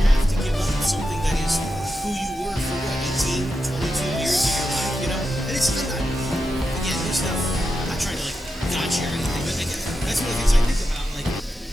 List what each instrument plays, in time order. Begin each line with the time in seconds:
0.06 picked electric bass C2, distorted electric guitar C3, kick, open hi-hat
0.22 picked electric bass G1, distorted electric guitar G2
0.38 picked electric bass G1, distorted electric guitar G2, lead electric guitar B4
0.54 lead electric guitar D5, snare
0.69 picked electric bass D2, distorted electric guitar D3, kick, open hi-hat
0.85 picked electric bass G1, distorted electric guitar G2, lead electric guitar G5
1.01 picked electric bass G1, distorted electric guitar G2, lead electric guitar A5
1.32 picked electric bass E2, distorted electric guitar E3, lead electric guitar G5, kick, snare, open hi-hat
1.64 picked electric bass G1, distorted electric guitar G2
1.95 open hi-hat
2.57 picked electric bass C2, distorted electric guitar C3, kick, crash
3.05 snare
3.19 picked electric bass C2, distorted electric guitar C3, kick, open hi-hat
3.35 picked electric bass C2, distorted electric guitar C3
3.51 picked electric bass C2, distorted electric guitar C3
3.81 picked electric bass D2, distorted electric guitar D3, lead electric guitar C5, kick, snare, open hi-hat
3.99 lead electric guitar D5
4.14 picked electric bass C2, distorted electric guitar C3, lead electric guitar E5
4.30 lead electric guitar G5
4.44 picked electric bass C2, distorted electric guitar C3, kick, open hi-hat
4.93 lead electric guitar D5
5.07 picked electric bass F#2, distorted electric guitar F#3, kick, open hi-hat
5.23 picked electric bass C2, distorted electric guitar C3, lead electric guitar C5
5.38 picked electric bass C2, distorted electric guitar C3, lead electric guitar C5
5.55 snare
5.68 picked electric bass G2, distorted electric guitar G3, kick, open hi-hat
5.84 picked electric bass C2, distorted electric guitar C3
6.00 picked electric bass C2, distorted electric guitar C3, kick
6.30 picked electric bass C2, distorted electric guitar C3, snare, open hi-hat
6.62 picked electric bass C2, distorted electric guitar C3, kick
6.76 picked electric bass F#2, distorted electric guitar F#3
6.92 picked electric bass E2, distorted electric guitar E3, snare
7.08 picked electric bass C2, distorted electric guitar C3
7.23 picked electric bass F#2, distorted electric guitar F#3, mid tom
7.40 floor tom
7.54 picked electric bass E1, distorted electric guitar E2, kick, crash
7.72 snare
7.85 picked electric bass E1, distorted electric guitar E2, ride
8.16 ride
8.47 ride
8.63 picked electric bass F1, distorted electric guitar F2, kick
8.78 snare, ride
9.09 picked electric bass E1, distorted electric guitar E2, ride
9.25 picked electric bass E1, distorted electric guitar E2, kick
9.40 picked electric bass E1, distorted electric guitar E2, ride
9.71 ride
9.86 picked electric bass E1, distorted electric guitar E2
10.01 picked electric bass E1, distorted electric guitar E2, kick, ride
10.17 picked electric bass A#1, distorted electric guitar A#2, snare
10.33 ride
10.63 muted distorted electric guitar stroke, muted picked electric bass stroke, ride
10.96 ride
11.26 picked electric bass G1, distorted electric guitar G2, kick, snare, ride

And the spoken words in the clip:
have to give up something that is who you were for what 18, 22 years of your life. You know, and it's I'm not. Again, it's not I'm not trying to like gotcha or anything, but again, that's one of the things I think about. Like